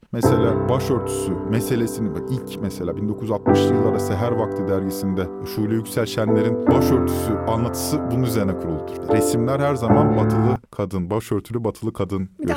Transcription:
0.23 3.44 C2 soft
0.23 3.44 G2 soft
0.23 3.43 C4 soft
0.23 3.44 E4 soft
0.23 3.45 A4 medium
3.46 6.64 G2 soft
3.46 6.64 D3 soft
3.46 6.23 B3 soft
3.46 6.24 E4 soft
3.46 6.25 G4 medium
6.27 6.68 B3 soft
6.27 6.68 E4 soft
6.27 6.68 A4 soft
6.67 9.86 F2 medium
6.67 9.86 C3 medium
6.67 9.05 D4 medium
6.67 9.05 F4 soft
6.67 9.06 A4 medium
9.08 9.87 D4 soft
9.08 9.88 F4 soft
9.08 9.90 A4 soft
9.88 10.56 D2 medium
9.88 10.56 A2 medium
9.88 10.56 D4 medium
9.88 10.56 F4 soft
9.88 10.56 A4 medium

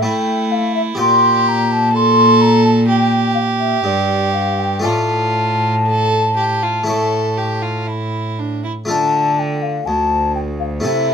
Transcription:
0.00 0.98 A3 medium
0.00 0.95 A3 medium
0.00 0.93 E4 medium
0.00 0.99 E4 medium
0.00 0.94 A4 medium
0.00 0.53 G5 loud
0.51 0.74 F5 medium
0.75 0.81 E5 loud
0.95 3.80 A#2 medium
0.95 4.79 G4 medium
0.95 1.93 G4 medium
0.95 4.80 D5 medium
0.99 1.49 C6 loud
1.48 1.73 A#5 loud
1.71 1.96 A5 loud
1.93 2.86 A4 loud
1.93 2.42 C6 loud
2.41 2.64 A#5 loud
2.64 2.70 A5 medium
2.86 4.81 G4 medium
2.86 3.33 G5 loud
3.34 3.40 F5 medium
3.59 3.83 E5 medium
3.84 4.81 G2 medium
3.84 4.86 G2 medium
3.84 4.32 D5 medium
4.33 4.60 F5 medium
4.59 4.85 G5 medium
4.79 6.81 A3 medium
4.79 6.82 F4 soft
4.79 6.83 D5 medium
4.84 6.84 A2 medium
4.84 6.87 A2 medium
4.84 5.75 F4 medium
4.84 7.88 A5 loud
5.86 6.34 A4 medium
6.36 6.64 G4 medium
6.63 6.87 F4 medium
6.84 8.83 A3 soft
6.84 8.84 E4 soft
6.84 7.38 A4 medium
6.84 8.85 C#5 soft
6.88 8.65 A2 medium
7.37 7.64 G4 medium
7.62 7.89 F4 medium
7.87 8.40 E4 medium
8.39 8.63 D4 medium
8.64 8.72 E4 medium
8.85 9.83 D3 medium
8.85 10.79 A3 medium
8.85 10.79 F4 medium
8.85 10.80 A4 medium
8.89 9.84 D3 medium
8.89 9.40 A5 loud
9.39 9.63 G5 medium
9.62 9.87 F5 medium
9.85 10.80 D2 medium
9.85 10.86 D2 medium
9.85 10.34 A5 loud
10.34 10.40 G5 loud
10.59 10.65 F5 medium
10.80 11.14 A3 soft
10.80 11.14 E4 medium
10.80 11.14 A4 medium
10.84 11.14 C3 medium
10.84 11.14 E5 medium

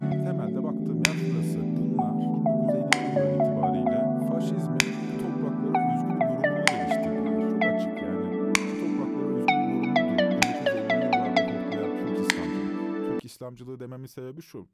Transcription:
0.11 1.97 E3 medium
0.11 3.83 A3 medium
0.11 3.83 B3 medium
0.11 1.97 D4 medium
0.11 1.97 G4 medium
0.11 1.95 E5 loud
1.05 finger snap loud
1.99 3.84 D3 medium
1.99 3.84 C#4 medium
1.99 3.84 F#4 medium
1.99 2.43 F#5 loud
2.46 2.68 E5 medium
2.68 2.91 D5 medium
2.92 3.14 F#5 medium
2.92 finger snap loud
3.16 3.38 C#5 medium
3.40 3.62 E5 medium
3.63 3.85 F#5 medium
3.86 5.72 E3 medium
3.86 7.58 A3 medium
3.86 5.72 B3 medium
3.86 13.20 D4 medium
3.86 5.72 G4 medium
3.86 5.70 E5 loud
4.80 finger snap loud
5.74 7.59 F#3 medium
5.74 7.59 C#4 medium
5.74 9.45 A4 medium
5.74 6.18 F#5 loud
6.21 6.43 E5 medium
6.44 6.66 D5 medium
6.67 6.90 F#5 medium
6.67 finger snap loud
6.91 7.13 E5 medium
7.61 9.47 G3 medium
7.61 13.20 B3 medium
7.61 9.47 E4 medium
7.61 9.45 E5 loud
8.55 finger snap loud
9.48 11.35 F#3 medium
9.48 11.35 C#4 medium
9.48 13.20 A4 medium
9.48 9.93 F#5 loud
9.96 10.18 E5 medium
10.18 10.41 D5 medium
10.42 10.64 F#5 medium
10.42 finger snap loud
10.66 10.88 C#5 medium
10.90 11.12 E5 medium
11.13 11.35 F#5 medium
11.36 13.20 G3 medium
11.36 13.20 E4 medium
11.36 13.20 E5 loud
12.30 finger snap loud

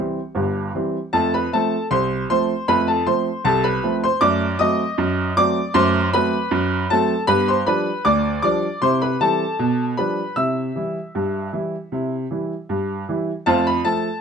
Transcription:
0.00 0.18 E3 soft
0.00 0.18 G3 soft
0.00 0.19 C4 soft
0.00 0.71 G4 medium
0.00 0.19 C5 medium
0.35 0.68 G1 medium
0.35 0.69 G2 medium
0.75 0.96 E3 soft
0.75 0.97 G3 soft
0.75 0.96 C4 medium
1.13 1.46 F2 medium
1.13 1.36 A3 medium
1.13 1.32 A4 medium
1.13 1.32 A5 medium
1.34 1.52 B4 medium
1.34 1.53 B5 medium
1.53 1.74 F3 soft
1.53 1.74 A3 medium
1.53 1.74 C4 medium
1.53 1.89 A4 medium
1.53 1.84 A5 medium
1.91 2.23 C2 medium
1.91 2.27 C5 medium
1.91 2.21 C6 medium
2.30 2.51 F3 medium
2.30 2.51 A3 medium
2.30 2.52 C4 soft
2.30 2.66 C5 medium
2.30 2.66 C6 medium
2.68 3.01 F2 medium
2.68 2.91 A3 medium
2.68 2.86 B4 medium
2.68 2.87 B5 loud
2.88 3.06 A4 medium
2.88 3.07 A5 medium
3.06 3.27 F3 medium
3.06 3.28 A3 medium
3.06 3.28 C4 medium
3.06 3.43 C5 medium
3.06 3.43 C6 medium
3.45 3.77 C2 medium
3.45 3.63 A4 medium
3.45 3.64 A5 medium
3.64 4.00 B4 medium
3.64 3.95 B5 medium
3.83 4.05 F3 soft
3.83 4.05 A3 medium
3.83 4.05 C4 medium
4.04 4.22 C5 medium
4.04 4.22 C6 medium
4.21 4.54 F#2 medium
4.21 4.43 A3 medium
4.21 4.57 D5 medium
4.21 4.58 D6 loud
4.59 4.80 F#3 medium
4.59 4.81 A3 medium
4.59 4.81 C4 medium
4.59 5.33 D#5 medium
4.59 5.32 D#6 medium
4.98 5.31 F#2 medium
5.37 5.58 F#3 medium
5.37 5.58 A3 medium
5.37 5.58 C4 medium
5.37 5.73 D5 medium
5.37 5.73 D6 loud
5.74 6.07 F#2 loud
5.74 5.97 A3 medium
5.74 6.11 C5 medium
5.74 6.05 C6 loud
6.13 6.34 F#3 medium
6.13 6.35 A3 medium
6.13 6.35 C4 medium
6.13 6.86 B4 medium
6.13 6.86 B5 loud
6.51 6.84 F#2 loud
6.90 7.12 F#3 medium
6.90 7.12 A3 medium
6.90 7.12 C4 medium
6.90 7.27 A4 medium
6.90 7.21 A5 loud
7.27 7.60 G2 medium
7.27 7.50 B3 medium
7.27 7.46 B4 medium
7.27 7.47 B5 loud
7.48 7.67 C5 medium
7.48 7.67 C6 medium
7.67 7.88 F3 medium
7.67 7.88 G3 medium
7.67 7.88 D4 medium
7.67 8.03 B4 medium
7.67 8.03 B5 medium
8.05 8.37 D2 medium
8.05 8.41 D5 medium
8.05 8.41 D6 loud
8.42 8.64 F3 medium
8.42 8.64 G3 medium
8.42 8.65 D4 medium
8.42 8.79 D5 medium
8.42 8.73 D6 medium
8.82 9.14 C3 medium
8.82 9.04 E4 medium
8.82 9.00 C5 medium
8.82 9.01 C6 medium
9.02 9.20 B4 medium
9.02 9.20 B5 medium
9.20 9.41 E3 medium
9.20 9.42 G3 medium
9.20 9.43 C4 medium
9.20 9.94 A4 medium
9.20 9.82 A5 medium
9.59 9.92 B2 medium
9.97 10.19 F3 soft
9.97 10.19 G3 medium
9.97 10.19 D4 soft
9.97 10.34 B4 medium
9.97 10.34 B5 medium
10.36 10.70 C3 medium
10.36 10.59 E4 soft
10.36 12.65 E5 medium
10.36 12.22 E6 medium
10.75 10.97 E3 soft
10.75 10.97 G3 soft
10.75 10.97 E4 medium
11.15 11.47 G2 medium
11.53 11.74 E3 soft
11.53 11.74 G3 soft
11.53 11.75 E4 medium
11.92 12.25 C3 medium
11.92 12.14 E4 soft
12.31 12.52 E3 soft
12.31 12.52 G3 soft
12.31 12.52 E4 soft
12.69 13.02 G2 medium
13.09 13.30 E3 medium
13.09 13.30 G3 soft
13.09 13.30 E4 soft
13.46 13.79 F2 loud
13.46 13.69 A3 medium
13.46 13.65 C5 medium
13.46 13.65 F5 medium
13.46 13.66 A5 medium
13.67 13.86 B5 medium
13.85 14.06 F3 medium
13.85 14.06 A3 soft
13.85 14.07 A4 medium
13.85 14.16 A5 medium

